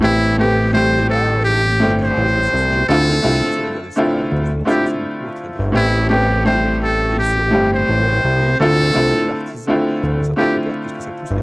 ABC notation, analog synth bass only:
X:1
M:4/4
L:1/16
Q:"Swing 16ths" 1/4=84
K:Am
V:1 name="Analog synth bass" clef=bass
A,,,8- A,,,2 G,,,2 A,,,2 C,,2 | D,,2 C,, z4 z D,,2 z4 z G,,, | A,,,8- A,,,2 G,,,2 A,,,2 C,,2 | D,,2 C,, z4 z D,,2 z4 z G,,, |]